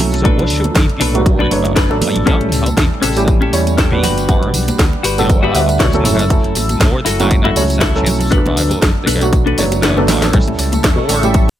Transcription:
Already playing: F#3 A3 C#4 E4 A4
0.00 B1, open hi-hat, high conga, low conga
0.13 muted clean electric guitar stroke, closed hi-hat
0.24 F#3 A3 B3 D4 A4 B4, kick, closed hi-hat
0.39 B1, closed hi-hat, muted conga
0.50 D2, open hi-hat
0.64 muted fingered electric bass stroke, closed hi-hat, muted conga, high conga
0.75 F#1, kick, snare, closed hi-hat
0.90 closed hi-hat
1.00 B1 D4 A4 B4, open hi-hat, muted conga
1.14 F#3 A3 B3 D4 F#4, closed hi-hat
1.26 kick, closed hi-hat, muted conga
1.39 D4 A4 B4, high conga
1.51 F#1 F#3 A3 B3 D4 C#5, open hi-hat
1.65 closed hi-hat, muted conga
1.75 D4 A4 B4, kick, snare, closed hi-hat
1.90 A1 F#3 A3 B3 D4 A4, muted conga
2.01 open hi-hat, high conga, low conga
2.15 A1, muted clean electric guitar stroke, closed hi-hat
2.26 G3 A3 C#4 E4 G4 A4, muted fingered electric bass stroke, kick, closed hi-hat, tambourine
2.41 A1, closed hi-hat, muted conga
2.52 C#2, open hi-hat, tambourine
2.66 closed hi-hat, tambourine, high conga
2.77 E2, kick, snare, closed hi-hat, tambourine, muted conga
3.02 A1 C#4 G4 A4, open hi-hat, tambourine, muted conga
3.16 G3 A3 C#4 E4 G4, closed hi-hat, tambourine
3.28 kick, closed hi-hat, tambourine
3.41 C#4 G4 A4, muted conga, high conga
3.52 E2 G3 A3 C#4 E4 C#5, open hi-hat, tambourine
3.67 closed hi-hat, tambourine, muted conga
3.77 C#4 G4 A4, kick, snare, closed hi-hat, tambourine
3.92 G3 B3 D4 F#4 B4
4.03 G1 F#4 G4 B4, open hi-hat, tambourine, muted conga, high conga, low conga
4.18 closed hi-hat, tambourine
4.28 G3 B3 D4 B4 F#5, kick, closed hi-hat, tambourine, muted conga
4.43 G1, closed hi-hat
4.54 B1, open hi-hat, tambourine
4.68 muted fingered electric bass stroke, closed hi-hat, tambourine, muted conga, high conga
4.79 D2, kick, snare, closed hi-hat, tambourine
4.93 muted conga
5.03 G1 F#4 G4 B4, open hi-hat, tambourine
5.18 G3 B3 D4 A4 F#5, closed hi-hat, tambourine
5.30 kick, closed hi-hat, tambourine, muted conga
5.43 F#4 G4 B4, high conga
5.55 D2 G3 B3 D4 E5 F#5, open hi-hat, tambourine, muted conga
5.69 closed hi-hat, tambourine
5.79 F#4 G4 C#5 D5, kick, snare, closed hi-hat, tambourine
5.93 F#3 A3 C#4 E4 A4, muted conga
6.04 F#1 E4 F#4 A4, open hi-hat, tambourine, high conga, low conga
6.19 closed hi-hat, tambourine, muted conga
6.29 F#3 A3 C#4 E4 A4, kick, closed hi-hat, tambourine
6.44 F#1, closed hi-hat
6.55 A1, open hi-hat, tambourine, muted conga
6.69 closed hi-hat, tambourine, high conga
6.80 C#2, kick, snare, closed hi-hat, tambourine, muted conga
7.05 F#1 E4 F#4 A4, open hi-hat, tambourine
7.20 F#3 A3 C#4 E4 F#4, closed hi-hat, tambourine, muted conga
7.31 kick, closed hi-hat, tambourine
7.44 E4 F#4 A4, muted conga, high conga
7.56 C#2 F#3 A3 C#4 E4 C#5, open hi-hat, tambourine
7.70 closed hi-hat, tambourine
7.80 E4 F#4 A4, kick, snare, closed hi-hat, tambourine, muted conga
7.95 F#3 A3 C#4 E4 A4
8.06 B1, open hi-hat, tambourine, muted conga, high conga, low conga
8.20 muted clean electric guitar stroke, closed hi-hat, tambourine
8.31 F#3 A3 B3 D4 A4 B4, kick, closed hi-hat, tambourine
8.46 B1, closed hi-hat, muted conga
8.57 D2, open hi-hat, tambourine
8.71 muted fingered electric bass stroke, closed hi-hat, tambourine, muted conga, high conga
8.82 F#1, kick, snare, closed hi-hat, tambourine
9.06 B1 D4 A4 B4, open hi-hat, tambourine, muted conga
9.21 F#3 A3 B3 D4 F#4, closed hi-hat, tambourine
9.33 kick, closed hi-hat, tambourine, muted conga
9.46 D4 A4 B4, closed hi-hat, high conga
9.58 F#1 F#3 A3 B3 D4 C#5, open hi-hat, tambourine
9.72 closed hi-hat, tambourine, muted conga
9.82 D4 A4 B4, snare, closed hi-hat, tambourine
9.97 F#3 A3 B3 D4 A4, high tom, muted conga
10.08 A1, snare, open hi-hat, tambourine, high conga, low conga
10.22 muted clean electric guitar stroke, snare, closed hi-hat, tambourine
10.33 G3 A3 C#4 E4 A4 E5 C#6, kick, closed hi-hat, tambourine
10.47 A1 A3, closed hi-hat, muted conga
10.59 C#2 C#4, open hi-hat, tambourine
10.72 A3, closed hi-hat, tambourine, high conga
10.84 E2 G3, kick, snare, closed hi-hat, tambourine, muted conga
10.98 A3
11.09 A1 C#4, open hi-hat, tambourine, muted conga
11.23 G3 A3 C#4 E4 G4, closed hi-hat, tambourine
11.34 G3, kick, closed hi-hat, tambourine

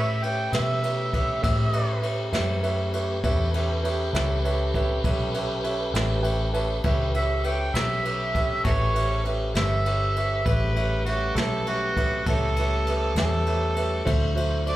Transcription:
Already playing: A2 A3 C#4 G4 B4 C#5 E5
0.23 G4 B4 C#5 E5 G5, ride
0.53 B2 G4 B4 C#5 E5, snare, ride
0.84 G4 B4 C#5 E5, ride
1.13 G4 B4 C#5 E5, kick, ride
1.42 A2 G4 B4 C#5 E5, kick, snare, ride
1.73 G4 B4 C#5 E5, ride
2.02 G4 B4 C#5 E5, ride
2.32 F#2 G4 B4 C#5 E5, snare, ride
2.63 G4 B4 C#5 E5, ride
2.94 G4 B4 C#5 E5, ride
3.23 E2 C#4 G4 A4 B4 C#5 E5, kick, ride
3.54 G4 B4 C#5 E5, ride
3.84 G4 B4 C#5 E5, ride
4.13 C#2 G4 B4 C#5 E5, snare, ride
4.44 G4 B4 C#5 E5, ride
4.74 G4 B4 C#5 E5, kick, ride
5.04 B1 G4 B4 C#5 E5, kick, ride
5.34 G4 B4 C#5 E5, ride
5.63 G4 B4 C#5 E5, ride
5.94 A1 G4 B4 C#5 E5, snare, ride
6.22 G4 B4 C#5 E5 G5, ride
6.53 G4 B4 C#5 E5 A5, ride
6.84 C#2 C#4 G4 A4 B4 C#5 E5, kick, ride
7.14 G4 B4 C#5 E5, ride
7.44 G4 B4 C#5 E5 G5, ride
7.74 B1 G4 B4 C#5 E5, snare, ride
8.05 G4 B4 C#5 E5, ride
8.35 G4 B4 C#5 E5, kick, ride
8.64 A1 F#4 G4 A4 B4 C#5 E5, kick, ride
8.94 G4 B4 C#5 E5, ride
9.25 G4 B4 C#5 E5, ride
9.54 G1 G4 B4 C#5 E5, snare, ride
9.86 G4 B4 C#5 E5, ride
10.16 G4 B4 C#5 E5, ride
10.45 A1 G3 A3 C#4 G4 B4 C#5 E5, kick, ride
10.76 G4 B4 C#5 E5, ride
11.05 F#4 G4 B4 C#5 E5, ride
11.35 B1 G4 A4 B4 C#5 E5, snare, ride
11.67 F#4 G4 B4 C#5 E5, ride
11.97 G4 B4 C#5 E5, kick, ride
12.26 C#2 G4 A4 B4 C#5 E5, kick, ride
12.56 G4 B4 C#5 E5, ride
12.87 G4 B4 C#5 E5, ride
13.16 E2 G4 A4 B4 C#5 E5, snare, ride
13.46 G4 B4 C#5 E5, ride
13.76 G4 B4 C#5 E5, ride
14.05 D2 F#3 D4 E4 F#4 A4 C5 E5, kick, ride
14.35 F#4 A4 C5 E5, ride
14.66 F#4 A4 C5 D5 E5, ride

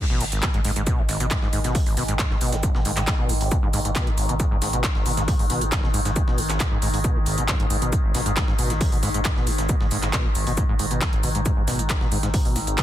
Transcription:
0.00 G#2 D#3
0.10 G#1 B2
0.20 G#1 G#2, open hi-hat, shaker
0.32 G#1, closed hi-hat
0.43 B2, kick, snare, clap, closed hi-hat, shaker
0.54 G#1 G#2, closed hi-hat
0.65 G#1 G#2, open hi-hat, shaker
0.76 G#1 G#2, closed hi-hat
0.87 B2, kick, closed hi-hat, shaker
0.98 G#1 G#2
1.09 G#1, snare, open hi-hat, shaker
1.20 G#1 B2, closed hi-hat
1.31 G#2, kick, snare, clap, closed hi-hat, shaker
1.42 G#1 G#2, snare
1.53 G#1 G#2, open hi-hat, shaker
1.64 G#1 B2, snare, closed hi-hat
1.75 G#2, kick, closed hi-hat, open hi-hat
1.86 G#1, open hi-hat
1.97 G#1 B2, snare, open hi-hat, shaker
2.08 G#1 G#2, closed hi-hat
2.19 G#2, kick, snare, clap, closed hi-hat, shaker
2.31 G#1 G#2, snare
2.41 G#1 B2, open hi-hat, shaker
2.52 G#1 G#2, snare, closed hi-hat
2.63 G#1, kick, closed hi-hat, shaker
2.75 G#1 B2, snare
2.85 G#1 G#2, open hi-hat, shaker
2.97 G#1 G#2, snare, clap, closed hi-hat
3.07 G#2, kick, snare, clap, closed hi-hat, shaker
3.19 G#1 B2
3.29 G#1 G#2, open hi-hat, shaker
3.41 G#1, closed hi-hat, open hi-hat
3.51 B2, kick, closed hi-hat, shaker
3.63 G#1 G#2
3.73 G#1 G#2, open hi-hat, shaker
3.85 G#1 G#2, closed hi-hat
3.96 B2, kick, snare, clap, closed hi-hat, shaker
4.07 G#1 G#2, closed hi-hat
4.18 G#1, open hi-hat, shaker
4.29 G#1 B2, closed hi-hat
4.40 G#2, kick, closed hi-hat, shaker
4.51 G#1 G#2
4.62 G#1 G#2, snare, open hi-hat, shaker
4.73 G#1 B2, closed hi-hat
4.84 G#2, kick, snare, clap, closed hi-hat, shaker
4.95 G#1, snare
5.06 G#1 B2, open hi-hat, shaker
5.17 G#1 G#2, snare, closed hi-hat
5.28 G#2, kick, closed hi-hat, open hi-hat
5.39 G#1 G#2, open hi-hat
5.50 G#1 B2, snare, open hi-hat, shaker
5.61 G#1 G#2, closed hi-hat
5.72 G#1, kick, snare, clap, closed hi-hat, shaker
5.83 G#1 B2, snare
5.94 G#1 G#2, open hi-hat, shaker
6.05 G#1 G#2, snare, closed hi-hat
6.16 G#2, kick, closed hi-hat, shaker
6.27 G#1 B2, snare
6.38 G#1 G#2, open hi-hat, shaker
6.50 G#1, snare, clap, closed hi-hat
6.60 B2, kick, snare, clap, closed hi-hat, shaker
6.72 G#1 G#2
6.82 G#1 G#2, open hi-hat, shaker
6.94 G#1 G#2, closed hi-hat, open hi-hat
7.04 B2, kick, closed hi-hat, shaker
7.16 G#1 G#2
7.26 G#1, open hi-hat, shaker
7.38 G#1 B2, closed hi-hat
7.48 G#2, kick, snare, clap, closed hi-hat, shaker
7.60 G#1 G#2, closed hi-hat
7.70 G#1 G#2, open hi-hat, shaker
7.82 G#1 B2, closed hi-hat
7.92 G#2, kick, closed hi-hat, shaker
8.04 G#1
8.14 G#1 B2, snare, open hi-hat, shaker
8.26 G#1 G#2, closed hi-hat
8.37 G#2, kick, snare, clap, closed hi-hat, shaker
8.48 G#1 G#2, snare
8.59 G#1 B2, open hi-hat, shaker
8.70 G#1 G#2, snare, closed hi-hat
8.81 G#1, kick, closed hi-hat, open hi-hat
8.92 G#1 B2, open hi-hat
9.03 G#1 G#2, snare, open hi-hat, shaker
9.14 G#1 G#2, closed hi-hat
9.25 G#2, kick, snare, clap, closed hi-hat, shaker
9.36 G#1 B2, snare
9.47 G#1 G#2, open hi-hat, shaker
9.58 G#1, snare, closed hi-hat
9.69 B2, kick, closed hi-hat, shaker
9.81 G#1 G#2, snare
9.91 G#1 G#2, open hi-hat, shaker
10.03 G#1 G#2, snare, clap, closed hi-hat
10.13 B2, kick, snare, clap, closed hi-hat, shaker
10.25 G#1 G#2
10.35 G#1, open hi-hat, shaker
10.47 G#1 B2, closed hi-hat, open hi-hat
10.57 G#2, kick, closed hi-hat, shaker
10.69 G#1 G#2
10.79 G#1 G#2, open hi-hat, shaker
10.91 G#1 B2, closed hi-hat
11.01 G#2, kick, snare, clap, closed hi-hat, shaker
11.13 G#1, closed hi-hat
11.23 G#1 B2, open hi-hat, shaker
11.35 G#1 G#2, closed hi-hat
11.46 G#2, kick, closed hi-hat, shaker
11.57 G#1 G#2
11.67 G#1 B2, snare, open hi-hat, shaker
11.79 G#1 G#2, closed hi-hat
11.90 G#1, kick, snare, clap, closed hi-hat, shaker
12.01 G#1 B2, snare
12.12 G#1 G#2, open hi-hat, shaker
12.23 G#1 G#2, snare, closed hi-hat
12.34 G#2, kick, closed hi-hat, open hi-hat
12.45 G#1 B2, open hi-hat
12.56 G#1 G#2, snare, open hi-hat, shaker
12.67 G#1, closed hi-hat
12.78 B2, kick, snare, clap, closed hi-hat, shaker

